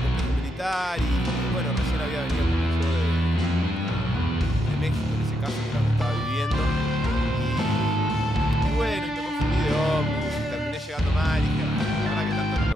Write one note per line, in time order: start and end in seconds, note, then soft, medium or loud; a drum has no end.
0.00 0.18 B1 medium
0.00 0.18 B2 medium
0.00 0.18 F#3 loud
0.19 kick loud
0.19 ride loud
0.72 ride medium
0.97 1.48 B1 medium
0.97 1.49 B2 loud
0.97 1.49 F#3 loud
0.97 1.50 B3 loud
0.97 kick loud
1.25 snare loud
1.25 ride loud
1.51 1.76 B1 medium
1.51 1.76 B2 medium
1.51 1.77 F#3 medium
1.76 2.27 C2 medium
1.76 2.28 C3 medium
1.76 2.29 G3 medium
1.76 2.29 C4 loud
1.76 kick loud
1.76 ride medium
2.29 3.32 E2 loud
2.29 3.34 E3 medium
2.29 3.34 B3 medium
2.29 3.35 E4 medium
2.29 kick loud
2.29 ride loud
2.82 ride medium
3.34 3.61 F2 loud
3.34 3.60 F3 medium
3.34 3.60 C4 loud
3.34 snare medium
3.61 3.87 G2 medium
3.61 3.87 G3 medium
3.61 3.87 D4 loud
3.87 4.14 B1 medium
3.87 4.13 B2 medium
3.87 4.12 F#3 loud
3.87 mid tom medium
4.13 4.40 E2 medium
4.13 4.39 E3 medium
4.13 4.39 B3 loud
4.13 floor tom medium
4.40 4.65 D1 medium
4.40 4.65 D2 medium
4.40 4.66 A2 medium
4.40 kick medium
4.40 open hi-hat medium
4.66 4.93 D1 medium
4.66 4.91 D2 medium
4.66 4.92 A2 medium
4.92 5.35 D2 medium
4.92 5.36 A2 medium
4.92 open hi-hat medium
4.96 5.44 D1 medium
5.46 snare loud
5.46 open hi-hat medium
5.72 6.23 D1 medium
5.72 6.15 D2 medium
5.72 6.15 A2 medium
5.99 6.52 D5 medium
5.99 open hi-hat medium
6.50 7.01 D1 loud
6.50 7.02 D2 medium
6.50 7.02 A2 loud
6.50 7.03 D3 loud
6.50 kick loud
6.50 open hi-hat medium
6.54 7.04 C5 medium
7.03 7.29 D#1 medium
7.03 7.29 D#2 medium
7.03 7.29 A#2 loud
7.03 7.57 C5 medium
7.03 kick loud
7.03 open hi-hat medium
7.07 7.31 D#2 loud
7.30 7.56 D1 medium
7.30 7.55 D2 medium
7.30 7.56 A2 medium
7.55 8.07 G#1 medium
7.55 8.07 G#2 medium
7.55 8.08 D#3 loud
7.55 8.08 G#3 loud
7.55 8.60 A4 loud
7.55 open hi-hat medium
7.59 snare loud
8.08 8.34 D1 medium
8.08 8.33 D2 medium
8.08 8.34 A2 medium
8.08 open hi-hat medium
8.35 8.61 D1 medium
8.35 8.60 D2 medium
8.35 8.61 A2 loud
8.35 kick loud
8.35 snare soft
8.62 10.70 D4 loud
8.62 kick loud
8.62 open hi-hat medium
9.15 open hi-hat medium
9.40 9.90 D1 medium
9.40 9.91 D2 loud
9.40 9.92 A2 loud
9.40 9.92 D3 loud
9.40 kick loud
9.68 snare loud
9.68 open hi-hat medium
9.93 10.42 D1 medium
9.93 10.35 D2 medium
9.93 10.36 A2 medium
10.21 open hi-hat medium
10.73 open hi-hat medium
10.99 11.23 F1 medium
10.99 11.24 F2 medium
10.99 11.24 C3 loud
10.99 kick loud
11.25 11.74 D1 medium
11.25 11.75 D2 loud
11.25 11.76 A2 loud
11.25 11.76 D3 loud
11.25 kick loud
11.25 open hi-hat medium
11.55 snare soft
11.76 12.51 G#1 medium
11.76 12.54 G#2 loud
11.76 12.54 D#3 medium
11.76 12.54 G#3 loud
11.76 open hi-hat medium
11.80 12.04 G5 loud
11.80 snare loud
12.06 12.30 A5 medium
12.31 12.57 G5 medium
12.31 open hi-hat medium
12.55 12.73 D1 medium
12.55 12.73 D2 medium
12.55 12.73 A2 loud
12.55 12.73 F5 medium
12.55 kick loud